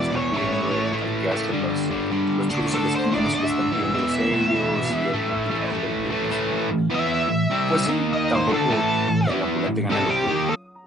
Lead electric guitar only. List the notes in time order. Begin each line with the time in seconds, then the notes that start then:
Already playing: D5
0.16 C#5
0.37 C#5
2.74 A4
2.96 C5
3.14 D5
3.35 E5
3.94 E5
6.95 E5
8.13 D#5
8.35 C5
8.53 A4
8.73 A4
9.92 A4
10.10 G4
10.49 A4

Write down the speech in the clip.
está pidiendo, eh, al que hace los, los churros en la esquina no se le están pidiendo los sellos y él no tiene que invertir en los... Pues sí, tampoco el ambulante gana lo que